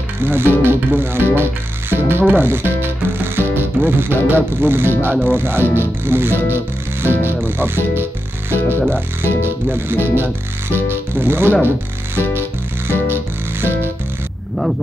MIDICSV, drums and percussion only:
0, 0, Header, 1, 2, 480
1, 0, Start_track
1, 0, Key_signature, 0, "minor"
1, 0, Tempo, 366077
1, 118, Time_signature, 4, 2, 24, 8
1, 18713, End_track
2, 0, Start_track
2, 0, Title_t, "Drums"
2, 119, Note_on_c, 9, 74, 67
2, 121, Note_on_c, 9, 65, 61
2, 250, Note_off_c, 9, 74, 0
2, 252, Note_off_c, 9, 65, 0
2, 596, Note_on_c, 9, 63, 76
2, 600, Note_on_c, 9, 65, 67
2, 604, Note_on_c, 9, 73, 65
2, 727, Note_off_c, 9, 63, 0
2, 731, Note_off_c, 9, 65, 0
2, 735, Note_off_c, 9, 73, 0
2, 845, Note_on_c, 9, 65, 65
2, 845, Note_on_c, 9, 73, 63
2, 976, Note_off_c, 9, 73, 0
2, 977, Note_off_c, 9, 65, 0
2, 1084, Note_on_c, 9, 65, 63
2, 1085, Note_on_c, 9, 64, 74
2, 1091, Note_on_c, 9, 74, 63
2, 1215, Note_off_c, 9, 65, 0
2, 1216, Note_off_c, 9, 64, 0
2, 1222, Note_off_c, 9, 74, 0
2, 1556, Note_on_c, 9, 63, 74
2, 1560, Note_on_c, 9, 73, 66
2, 1569, Note_on_c, 9, 65, 63
2, 1688, Note_off_c, 9, 63, 0
2, 1692, Note_off_c, 9, 73, 0
2, 1700, Note_off_c, 9, 65, 0
2, 1796, Note_on_c, 9, 73, 63
2, 1805, Note_on_c, 9, 65, 66
2, 1928, Note_off_c, 9, 73, 0
2, 1936, Note_off_c, 9, 65, 0
2, 2038, Note_on_c, 9, 74, 72
2, 2048, Note_on_c, 9, 65, 62
2, 2169, Note_off_c, 9, 74, 0
2, 2179, Note_off_c, 9, 65, 0
2, 2512, Note_on_c, 9, 73, 66
2, 2516, Note_on_c, 9, 63, 77
2, 2529, Note_on_c, 9, 65, 64
2, 2643, Note_off_c, 9, 73, 0
2, 2647, Note_off_c, 9, 63, 0
2, 2660, Note_off_c, 9, 65, 0
2, 2749, Note_on_c, 9, 73, 63
2, 2763, Note_on_c, 9, 65, 72
2, 2881, Note_off_c, 9, 73, 0
2, 2894, Note_off_c, 9, 65, 0
2, 2982, Note_on_c, 9, 74, 67
2, 2990, Note_on_c, 9, 64, 77
2, 3007, Note_on_c, 9, 65, 69
2, 3113, Note_off_c, 9, 74, 0
2, 3121, Note_off_c, 9, 64, 0
2, 3139, Note_off_c, 9, 65, 0
2, 3463, Note_on_c, 9, 73, 66
2, 3475, Note_on_c, 9, 63, 77
2, 3478, Note_on_c, 9, 65, 66
2, 3594, Note_off_c, 9, 73, 0
2, 3606, Note_off_c, 9, 63, 0
2, 3609, Note_off_c, 9, 65, 0
2, 3698, Note_on_c, 9, 73, 66
2, 3726, Note_on_c, 9, 65, 66
2, 3829, Note_off_c, 9, 73, 0
2, 3857, Note_off_c, 9, 65, 0
2, 3943, Note_on_c, 9, 74, 72
2, 3955, Note_on_c, 9, 65, 78
2, 3957, Note_on_c, 9, 63, 84
2, 4074, Note_off_c, 9, 74, 0
2, 4087, Note_off_c, 9, 65, 0
2, 4088, Note_off_c, 9, 63, 0
2, 4194, Note_on_c, 9, 65, 73
2, 4195, Note_on_c, 9, 63, 82
2, 4325, Note_off_c, 9, 65, 0
2, 4326, Note_off_c, 9, 63, 0
2, 4427, Note_on_c, 9, 73, 66
2, 4431, Note_on_c, 9, 66, 78
2, 4435, Note_on_c, 9, 63, 86
2, 4559, Note_off_c, 9, 73, 0
2, 4562, Note_off_c, 9, 66, 0
2, 4566, Note_off_c, 9, 63, 0
2, 4668, Note_on_c, 9, 73, 65
2, 4669, Note_on_c, 9, 64, 94
2, 4800, Note_off_c, 9, 64, 0
2, 4800, Note_off_c, 9, 73, 0
2, 4903, Note_on_c, 9, 74, 63
2, 4912, Note_on_c, 9, 66, 69
2, 5034, Note_off_c, 9, 74, 0
2, 5043, Note_off_c, 9, 66, 0
2, 5154, Note_on_c, 9, 64, 92
2, 5155, Note_on_c, 9, 66, 72
2, 5285, Note_off_c, 9, 64, 0
2, 5286, Note_off_c, 9, 66, 0
2, 5385, Note_on_c, 9, 73, 66
2, 5393, Note_on_c, 9, 64, 71
2, 5395, Note_on_c, 9, 66, 99
2, 5516, Note_off_c, 9, 73, 0
2, 5524, Note_off_c, 9, 64, 0
2, 5526, Note_off_c, 9, 66, 0
2, 5631, Note_on_c, 9, 66, 87
2, 5631, Note_on_c, 9, 73, 72
2, 5638, Note_on_c, 9, 64, 73
2, 5762, Note_off_c, 9, 66, 0
2, 5763, Note_off_c, 9, 73, 0
2, 5769, Note_off_c, 9, 64, 0
2, 5875, Note_on_c, 9, 74, 69
2, 6006, Note_off_c, 9, 74, 0
2, 6351, Note_on_c, 9, 63, 77
2, 6362, Note_on_c, 9, 73, 64
2, 6482, Note_off_c, 9, 63, 0
2, 6494, Note_off_c, 9, 73, 0
2, 6599, Note_on_c, 9, 73, 59
2, 6731, Note_off_c, 9, 73, 0
2, 6842, Note_on_c, 9, 74, 64
2, 6973, Note_off_c, 9, 74, 0
2, 7314, Note_on_c, 9, 63, 76
2, 7316, Note_on_c, 9, 73, 67
2, 7445, Note_off_c, 9, 63, 0
2, 7447, Note_off_c, 9, 73, 0
2, 7550, Note_on_c, 9, 73, 62
2, 7682, Note_off_c, 9, 73, 0
2, 7799, Note_on_c, 9, 74, 73
2, 7930, Note_off_c, 9, 74, 0
2, 8273, Note_on_c, 9, 63, 76
2, 8282, Note_on_c, 9, 73, 66
2, 8404, Note_off_c, 9, 63, 0
2, 8413, Note_off_c, 9, 73, 0
2, 8517, Note_on_c, 9, 73, 62
2, 8648, Note_off_c, 9, 73, 0
2, 8756, Note_on_c, 9, 74, 65
2, 8887, Note_off_c, 9, 74, 0
2, 9243, Note_on_c, 9, 73, 63
2, 9245, Note_on_c, 9, 63, 81
2, 9374, Note_off_c, 9, 73, 0
2, 9376, Note_off_c, 9, 63, 0
2, 9483, Note_on_c, 9, 73, 59
2, 9614, Note_off_c, 9, 73, 0
2, 9714, Note_on_c, 9, 74, 67
2, 9845, Note_off_c, 9, 74, 0
2, 10192, Note_on_c, 9, 73, 68
2, 10197, Note_on_c, 9, 63, 72
2, 10323, Note_off_c, 9, 73, 0
2, 10328, Note_off_c, 9, 63, 0
2, 10437, Note_on_c, 9, 73, 64
2, 10568, Note_off_c, 9, 73, 0
2, 10683, Note_on_c, 9, 74, 63
2, 10814, Note_off_c, 9, 74, 0
2, 11154, Note_on_c, 9, 63, 74
2, 11163, Note_on_c, 9, 73, 66
2, 11285, Note_off_c, 9, 63, 0
2, 11294, Note_off_c, 9, 73, 0
2, 11401, Note_on_c, 9, 73, 63
2, 11532, Note_off_c, 9, 73, 0
2, 11643, Note_on_c, 9, 74, 66
2, 11774, Note_off_c, 9, 74, 0
2, 12117, Note_on_c, 9, 63, 75
2, 12120, Note_on_c, 9, 73, 65
2, 12248, Note_off_c, 9, 63, 0
2, 12251, Note_off_c, 9, 73, 0
2, 12359, Note_on_c, 9, 73, 60
2, 12490, Note_off_c, 9, 73, 0
2, 12604, Note_on_c, 9, 74, 62
2, 12735, Note_off_c, 9, 74, 0
2, 13083, Note_on_c, 9, 63, 75
2, 13091, Note_on_c, 9, 73, 69
2, 13215, Note_off_c, 9, 63, 0
2, 13223, Note_off_c, 9, 73, 0
2, 13334, Note_on_c, 9, 73, 65
2, 13465, Note_off_c, 9, 73, 0
2, 13575, Note_on_c, 9, 74, 70
2, 13706, Note_off_c, 9, 74, 0
2, 14042, Note_on_c, 9, 63, 79
2, 14049, Note_on_c, 9, 73, 65
2, 14174, Note_off_c, 9, 63, 0
2, 14180, Note_off_c, 9, 73, 0
2, 14286, Note_on_c, 9, 73, 60
2, 14417, Note_off_c, 9, 73, 0
2, 14517, Note_on_c, 9, 74, 64
2, 14648, Note_off_c, 9, 74, 0
2, 14998, Note_on_c, 9, 63, 76
2, 15003, Note_on_c, 9, 73, 66
2, 15129, Note_off_c, 9, 63, 0
2, 15135, Note_off_c, 9, 73, 0
2, 15246, Note_on_c, 9, 73, 61
2, 15377, Note_off_c, 9, 73, 0
2, 15484, Note_on_c, 9, 74, 71
2, 15615, Note_off_c, 9, 74, 0
2, 15959, Note_on_c, 9, 73, 64
2, 15967, Note_on_c, 9, 63, 71
2, 16090, Note_off_c, 9, 73, 0
2, 16098, Note_off_c, 9, 63, 0
2, 16199, Note_on_c, 9, 73, 64
2, 16330, Note_off_c, 9, 73, 0
2, 16445, Note_on_c, 9, 74, 65
2, 16576, Note_off_c, 9, 74, 0
2, 16925, Note_on_c, 9, 63, 73
2, 16925, Note_on_c, 9, 73, 62
2, 17056, Note_off_c, 9, 63, 0
2, 17056, Note_off_c, 9, 73, 0
2, 17167, Note_on_c, 9, 73, 66
2, 17298, Note_off_c, 9, 73, 0
2, 17406, Note_on_c, 9, 74, 73
2, 17537, Note_off_c, 9, 74, 0
2, 17881, Note_on_c, 9, 63, 71
2, 17882, Note_on_c, 9, 73, 66
2, 18012, Note_off_c, 9, 63, 0
2, 18013, Note_off_c, 9, 73, 0
2, 18115, Note_on_c, 9, 73, 59
2, 18247, Note_off_c, 9, 73, 0
2, 18349, Note_on_c, 9, 74, 63
2, 18480, Note_off_c, 9, 74, 0
2, 18713, End_track
0, 0, End_of_file